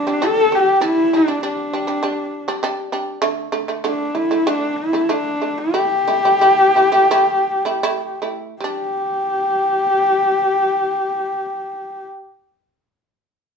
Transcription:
Already playing: D4
0.07 G3 D4
0.22 G3 D4 A4
0.52 G3 D4 G4
0.81 G3 D4 E4
1.13 G3 D4
1.28 G3 D4
1.43 G3 D4
1.73 G3 D4
1.87 G3 D4
2.03 G3 D4
2.48 G3 D4
2.63 G3 D4
2.92 G3 D4
3.22 D3 A3
3.52 D3 A3
3.68 D3 A3
3.84 D3 A3 D4
4.15 D3 A3 E4
4.31 D3 A3
4.47 D3 A3 D4
4.76 E4
4.93 D3 A3
5.09 D3 A3 D4
5.42 D3 A3
5.58 G4
5.74 A3 E4
6.08 A3 E4
6.25 A3 E4
6.41 A3 E4
6.76 A3 E4
6.92 A3 E4
7.11 A3 E4
7.65 A3 E4
7.83 A3 E4
8.22 A3 E4
8.61 G3 D4 G4

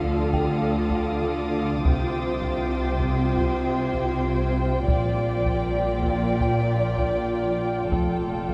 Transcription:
Already playing: D2 D3 F4 A4 F5 D6 D#6
0.33 G4 G5 A6, taiko
0.90 taiko
1.85 C2 C3 C5 G5, taiko
2.42 taiko
2.99 taiko
3.37 taiko
3.45 G#6
3.94 taiko
4.88 A#1 A#2 F4 D5, taiko
5.46 taiko
6.02 taiko
6.40 G5, taiko
6.97 taiko
7.91 F1 F2 A4, taiko
8.50 taiko

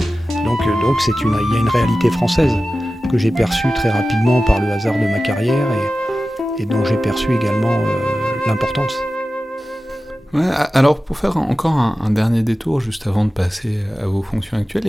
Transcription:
0.00 E2 F4, snare, closed hi-hat
0.29 D4 A5, closed hi-hat
0.46 B5
0.59 F2 E4 C6
1.10 E6
1.21 C2 D4 D6
1.51 C4
1.68 C6
1.81 F3 C4 B5
2.14 A5
2.42 F2 D4
2.73 C4
3.03 F3 C4
3.34 F5
3.49 G5
3.64 E4
3.95 D4
4.24 E4 A5
4.57 G5
4.85 D4 E5
5.17 C4
5.31 D5
5.47 E4 C5
6.09 G4
6.39 E4
6.68 C4 C5
6.74 E4 G4
6.82 C5

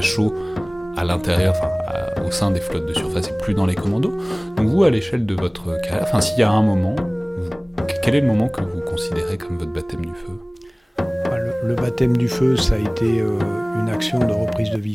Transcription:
Already playing: F2
0.03 A#4, frame drum
0.27 F#4
0.56 F3 F4, frame drum
1.11 D#4, frame drum
1.36 F2 D#5, frame drum
1.63 frame drum
1.89 C#5
2.16 F3 C5, frame drum
2.70 A#4, frame drum
2.96 F2 F#4, frame drum
3.24 C5, frame drum
3.51 A4
3.77 F3 F#4, frame drum
4.31 frame drum
4.35 F4
4.57 F2, frame drum
4.62 A#4
4.84 frame drum
5.37 F3, frame drum
5.67 C#5
5.92 D#5, frame drum
6.18 F2, frame drum
6.45 C#5, frame drum
6.73 C5
6.97 F3 A#4, frame drum
7.52 frame drum
7.78 F2 C#5, frame drum
8.05 frame drum
8.34 C5
8.58 F3 A#4, frame drum
8.67 A4
8.74 A#4
9.12 A4, frame drum
9.39 F4
10.97 F2 C#5, frame drum
11.25 frame drum
11.52 C5
11.77 F3 A#4, frame drum
12.30 A4, frame drum
12.58 F2 F4, frame drum
12.85 A#4, frame drum
13.10 F#4
13.38 F3 F4, frame drum
13.92 D#4, frame drum
14.11 F5
14.17 F2 D#5, frame drum
14.48 frame drum
14.71 C#5

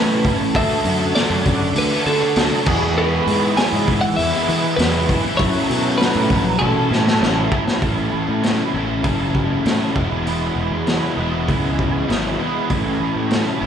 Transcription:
Already playing: A2 E3 A3 C#4 E4 A4 B4 E5 A5 C#6
0.24 E3 A3 C#4 E4, kick, open hi-hat
0.39 A3 C#4 E4, muted overdriven electric guitar stroke
0.53 D2 D3 A3 D4 F#4 A4 D5 E5 F#5 D6, kick, open hi-hat
0.84 F#2 D3 A3 D4 F#4, open hi-hat
1.00 A3 D4 F#4
1.15 D3 A3 D4 F#4 D5, snare, open hi-hat
1.30 F#2
1.45 F#2 D3 A3 D4 F#4, kick, open hi-hat
1.60 muted overdriven electric guitar stroke
1.75 D2 B4, open hi-hat
1.91 A3 D4 F#4
2.06 D3 A3 D4 F#4 A4, open hi-hat
2.20 A3 D4 F#4, muted overdriven electric guitar stroke
2.36 D2 D3 A3 D4, snare, open hi-hat
2.40 F#4
2.66 E2 E3 G#3 B3 E4 G#4 B4 E5 G#5 E6, kick, crash
2.81 B3 E4, muted overdriven electric guitar stroke
2.86 G#3
2.97 E3 G#3 B3 E4 B4
3.27 G#2 E3 G#3 B3, open hi-hat
3.31 E4
3.40 G#3 B3 E4
3.57 E3 G#3 B3 E4 G#5, snare, open hi-hat
3.73 G#2
3.88 G#2 E3 G#3 B3 E4, kick, open hi-hat
4.01 F#5, muted overdriven electric guitar stroke
4.16 E2 E5, open hi-hat
4.32 G#3 B3 E4
4.48 E3 G#3 B3 E4, open hi-hat
4.61 G#3 B3 E4, muted overdriven electric guitar stroke
4.76 E2 E3 G#3 B3 E4 B4, snare, open hi-hat
5.09 E3 G#3 B3 E4, kick, open hi-hat
5.22 E4, muted overdriven electric guitar stroke
5.26 G#3 B3
5.37 F#2 F#3 A3 C#4 E4 C#5 F#5 A5, kick, open hi-hat
5.42 F#4
5.70 B2 F#3 A3 C#4 F#4, open hi-hat
5.82 A3 C#4 F#4
5.98 F#3 A3 C#4 F#4 B4, snare, open hi-hat
6.16 A2
6.30 A#1 F#3 A3 C#4 F#4, kick, open hi-hat
6.45 muted overdriven electric guitar stroke
6.59 A1 A2 E3 A3 C#4 F#4 A4, high tom
6.63 E4
6.74 A3 C#4 E4
6.90 A2 E3 A3 C#4 E4, snare
7.05 A3 C#4 E4, muted overdriven electric guitar stroke, snare
7.21 A1 A2 E3 A3 C#4 E4, snare
7.52 E3 A3 C#4 E4, kick
7.65 C#4 E4, muted overdriven electric guitar stroke, snare
7.69 A3
7.81 A1 A2 E3 A3 C#4 E4, kick, open hi-hat
8.12 A1
8.28 A2
8.43 A2 E3 A3 C#4 E4, snare, open hi-hat
8.72 A1 A2 E3 A3 C#4 E4
9.02 F#1 A2 E3 A3 C#4 E4, kick, open hi-hat
9.35 kick
9.65 A2 E3 A3 C#4 E4, snare, open hi-hat
9.95 E1 E3 G#3 B3 E4, kick
10.26 E3 G#3 B3 E4, open hi-hat
10.56 E1
10.71 E2
10.86 E3 G#3 B3 E4, snare, open hi-hat
11.16 E1 E3 G#3 B3 E4
11.47 C#2 E3 G#3 B3 E4, kick, open hi-hat
11.79 kick
12.08 G#1 E3 G#3 B3 E4, snare, open hi-hat
12.39 E3 G#3 B3 E4
12.69 A1 A2 E3 A3 C#4 E4, kick, open hi-hat
13.00 A1
13.16 A2
13.30 A2 E3 A3 C#4 E4, snare, open hi-hat
13.61 A1 A2 E3 A3 C#4 E4

